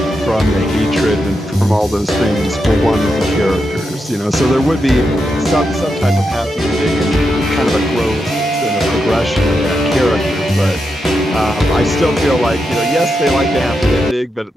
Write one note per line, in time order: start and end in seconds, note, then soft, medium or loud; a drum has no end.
0.00 0.39 D5 loud
0.12 0.30 D2 medium
0.12 open hi-hat medium
0.39 0.58 D2 medium
0.39 0.63 D3 medium
0.39 0.63 A3 medium
0.39 0.63 D4 medium
0.39 kick loud
0.39 open hi-hat medium
0.68 0.87 D2 medium
0.68 0.91 D3 medium
0.68 0.91 A3 medium
0.68 0.92 D4 loud
0.68 open hi-hat medium
0.96 1.33 D2 medium
0.96 snare loud
0.96 open hi-hat medium
1.24 open hi-hat soft
1.52 1.71 G2 medium
1.52 open hi-hat medium
1.81 2.00 D2 medium
1.81 open hi-hat medium
2.08 2.28 D2 medium
2.08 2.23 D5 loud
2.08 snare loud
2.08 open hi-hat medium
2.25 2.38 C5 medium
2.36 2.56 D2 medium
2.36 2.52 A4 medium
2.36 open hi-hat medium
2.52 2.67 D5 medium
2.64 2.83 D2 medium
2.64 2.88 D3 medium
2.64 2.88 A3 medium
2.64 2.88 D4 medium
2.64 2.80 C5 medium
2.64 kick loud
2.64 open hi-hat medium
2.81 2.94 A4 loud
2.93 3.12 D2 medium
2.93 3.16 D3 medium
2.93 3.16 A3 medium
2.93 3.16 D4 loud
2.93 3.05 D5 medium
2.93 open hi-hat medium
3.06 3.20 C5 medium
3.21 3.40 D2 medium
3.21 3.49 A4 medium
3.21 snare loud
3.21 open hi-hat medium
3.49 3.67 D2 medium
3.49 3.77 A4 loud
3.49 open hi-hat medium
3.77 4.13 D3 loud
3.77 open hi-hat medium
4.05 open hi-hat medium
4.33 4.51 D2 medium
4.33 snare loud
4.33 open hi-hat medium
4.61 4.79 D2 medium
4.61 open hi-hat soft
4.88 5.07 D2 loud
4.88 5.12 D3 medium
4.88 5.12 A3 medium
4.88 5.13 D4 medium
4.88 kick loud
4.88 open hi-hat medium
5.17 5.35 D2 medium
5.17 5.40 D3 loud
5.17 5.40 A3 medium
5.17 5.41 D4 loud
5.17 open hi-hat medium
5.45 5.80 D2 medium
5.45 5.61 F5 loud
5.45 snare loud
5.45 open hi-hat medium
5.61 5.74 G5 medium
5.73 5.87 D5 medium
5.73 open hi-hat medium
5.90 6.02 A4 medium
6.01 6.19 G2 medium
6.01 6.16 F5 medium
6.01 open hi-hat medium
6.17 6.30 G5 medium
6.30 6.48 D2 medium
6.30 6.44 D5 medium
6.30 open hi-hat medium
6.46 6.58 A4 medium
6.58 6.76 D2 medium
6.58 7.67 A4 loud
6.58 snare medium
6.72 snare medium
6.86 7.03 D2 medium
6.86 snare medium
7.00 snare medium
7.12 7.31 D2 medium
7.12 7.98 D3 medium
7.12 7.36 D3 medium
7.12 7.97 A3 medium
7.12 7.36 A3 medium
7.12 7.36 D4 loud
7.12 7.96 D4 medium
7.12 kick medium
7.12 open hi-hat medium
7.41 7.59 D2 medium
7.41 7.64 D3 medium
7.41 7.64 A3 loud
7.41 7.64 D4 medium
7.41 open hi-hat medium
7.68 7.88 D2 medium
7.68 snare loud
7.68 open hi-hat medium
7.96 8.16 D2 medium
7.96 8.80 D3 medium
7.96 8.81 A3 medium
7.96 8.83 D4 medium
7.96 open hi-hat medium
8.25 8.62 D3 medium
8.25 8.84 F5 loud
8.25 open hi-hat medium
8.53 open hi-hat medium
8.80 8.99 D2 medium
8.80 9.35 D3 medium
8.80 9.37 A3 medium
8.80 9.37 D4 medium
8.80 9.07 D#5 loud
8.80 snare loud
8.80 open hi-hat medium
9.09 9.27 D2 medium
9.09 9.22 D5 loud
9.09 open hi-hat medium
9.22 9.63 C5 loud
9.36 9.54 D2 loud
9.36 10.21 D3 medium
9.36 9.59 D3 medium
9.36 10.20 A3 loud
9.36 9.59 A3 medium
9.36 10.19 D4 loud
9.36 9.60 D4 medium
9.36 kick medium
9.36 open hi-hat medium
9.64 9.82 D2 medium
9.64 9.87 D3 medium
9.64 9.87 A3 medium
9.64 9.88 D4 loud
9.64 10.73 D5 medium
9.64 open hi-hat medium
9.91 10.27 D2 medium
9.91 snare loud
9.91 open hi-hat medium
10.19 11.03 D3 medium
10.19 11.04 A3 medium
10.19 11.05 D4 loud
10.19 open hi-hat soft
10.48 10.66 G2 loud
10.48 open hi-hat medium
10.75 10.93 D2 medium
10.75 open hi-hat medium
11.03 11.22 D2 medium
11.03 11.59 D3 medium
11.03 11.60 A3 medium
11.03 11.61 D4 medium
11.03 snare loud
11.03 open hi-hat medium
11.33 11.50 D2 medium
11.33 open hi-hat medium
11.59 11.78 D2 medium
11.59 12.45 D3 medium
11.59 11.82 D3 medium
11.59 12.44 A3 loud
11.59 11.83 A3 loud
11.59 12.43 D4 medium
11.59 11.83 D4 medium
11.59 kick loud
11.59 open hi-hat medium
11.88 12.06 D2 medium
11.88 12.10 D3 loud
11.88 12.11 A3 loud
11.88 12.11 D4 loud
11.88 open hi-hat medium
12.16 12.34 D2 medium
12.16 snare loud
12.16 open hi-hat medium
12.43 12.61 D2 medium
12.43 13.26 D3 medium
12.43 13.27 A3 medium
12.43 13.28 D4 medium
12.43 open hi-hat medium
12.71 13.07 D3 loud
12.71 13.53 F5 loud
12.71 open hi-hat medium
12.99 open hi-hat medium
13.26 13.45 D2 medium
13.26 13.82 D3 medium
13.26 13.83 A3 medium
13.26 13.84 D4 loud
13.26 snare loud
13.26 open hi-hat medium
13.55 13.73 D2 medium
13.55 13.70 D5 medium
13.55 open hi-hat medium
13.70 14.10 C5 medium
13.82 14.00 D2 loud
13.82 14.11 D3 medium
13.82 14.06 D3 medium
13.82 14.11 A3 medium
13.82 14.06 A3 medium
13.82 14.11 D4 loud
13.82 14.06 D4 medium
13.82 kick loud
13.82 open hi-hat medium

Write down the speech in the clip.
from the hatred and from all those things for one of the characters you know? So there would be some some type of happy ending and kind of a growth and a progression of that character but um, I still feel like you know, yes, they like a happy ending, but at